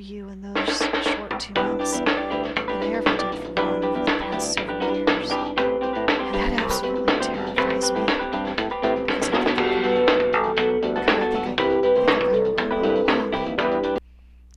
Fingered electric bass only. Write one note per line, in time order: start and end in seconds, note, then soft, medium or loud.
1.56 1.74 E1 loud
1.94 2.03 E2 medium
2.32 2.49 D2 medium
2.57 2.74 A1 medium
3.07 3.24 B1 medium
3.32 3.50 D#1 medium
3.57 3.74 E1 loud
3.95 4.04 E2 medium
4.33 4.50 D2 medium
4.57 4.75 A1 loud
5.08 5.33 B1 medium
5.33 5.50 G#1 medium
5.58 5.75 A1 loud
5.96 6.05 A2 medium
6.34 6.60 G2 medium
6.58 6.76 C2 medium
7.08 7.35 D2 medium
7.33 7.50 G#1 medium
7.58 7.76 A1 medium
7.96 8.04 A2 medium
8.34 8.51 G2 medium
8.58 8.67 A2 loud
8.84 8.92 A2 loud
8.96 9.04 A1 medium
9.21 9.30 F#1 medium
9.33 9.42 G1 loud
9.46 9.55 F#1 medium
9.58 9.75 G1 medium
9.95 10.04 G1 medium
10.08 10.33 F#1 medium
10.33 10.51 G1 medium
10.58 10.75 B1 loud
10.83 11.00 D2 medium
11.08 11.17 G2 loud
11.33 11.42 G1 medium
11.46 11.55 B1 medium
11.58 11.76 C2 loud
11.96 12.05 C2 medium
12.08 12.26 B1 loud
12.33 12.51 C2 loud
12.59 12.84 E2 medium
12.84 13.01 G2 medium
13.08 13.17 C3 loud
13.34 13.42 C2 loud
13.46 13.55 D#2 medium
13.59 13.76 E2 loud